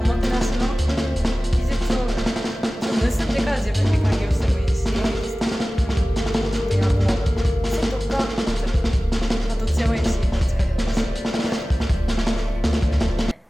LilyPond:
<<
  \new Staff \with { instrumentName = "Ambient pad" } { \time 4/4 \key g \minor \tempo 4 = 162 <f' c'' d'' e''>1~ | <f' c'' d'' e''>1 | <g' a' bes' f''>1~ | <g' a' bes' f''>1~ |
<g' a' bes' f''>1~ | <g' a' bes' f''>1 | <f' c'' d'' e''>1~ | <f' c'' d'' e''>1~ |
<f' c'' d'' e''>1 | }
  \new Staff \with { instrumentName = "Sub bass" } { \clef bass \time 4/4 \key g \minor d,,4.~ d,,16 d,,16 d,4 d,,4~ | d,,4.~ d,,16 d,,16 r2 | g,,4.~ g,,16 g,,16 g,4 g,,4~ | g,,4.~ g,,16 g,,16 r2 |
g,,4.~ g,,16 g,,16 g,4 g,,4~ | g,,4.~ g,,16 g,,16 r8. d,,8. f,,8 | d,,4.~ d,,16 d,,16 d,4 d,,4~ | d,,4.~ d,,16 d,,16 r2 |
d,,4.~ d,,16 d,,16 d,4 d,,4 | }
  \new DrumStaff \with { instrumentName = "Drums" } \drummode { \time 4/4 <hh bd>8 <hh sn>16 sn16 <hh sn>16 sn16 <hh sn>8 hh16 sn16 <hh sn>8 hh16 <hh sn>8 hh16 | <hh bd>8 <hho sn>16 sn16 <hh sn>8 <hh sn>16 sn16 <hh sn>16 <hh sn>16 <hh sn>8 <hh sn>8 <hh sn>32 <hh sn>32 <hh sn>32 <hh sn>32 | <hh bd>8 <hh sn>16 sn16 <hh sn>16 sn16 hh8 hh16 sn16 <hh bd>16 sn16 <hh sn>8 <hh bd>16 sn16 | <hh bd>8 <hh bd>8 <hh sn>16 sn16 <hh sn>16 sn16 hh8 <hh sn>32 <hh sn>32 <hh sn>16 <hh sn>8 <hh bd>16 sn16 |
<hh bd>8 <hh sn>16 sn16 <hh sn>16 sn16 <hh sn>8 hh16 sn16 <hh bd>16 sn16 <hh sn>8 <hh bd>16 sn16 | <hh bd>8 <hho sn>16 sn16 <hh sn>8 hh16 sn16 <hh sn>16 sn16 <hh sn>16 <hh sn>16 hh16 sn16 <hh bd>16 sn16 | <hh bd>8 <hh sn>16 sn16 <hh sn>16 sn16 hh8 hh16 sn16 <hh bd>16 sn16 <hh sn>8 <hh bd>16 sn16 | <hh bd>8 <hh bd>8 <hh sn>16 sn16 <hh sn>8 hh16 sn16 <hh sn>32 <hh sn>32 <hh sn>16 <hh sn>8 <hh bd>16 sn16 |
<hh bd>8 <hh sn>16 sn16 <hh sn>16 sn8. <hh sn>16 <hh sn>16 <hh bd>16 sn16 <hh sn>8 <hh sn>8 | }
>>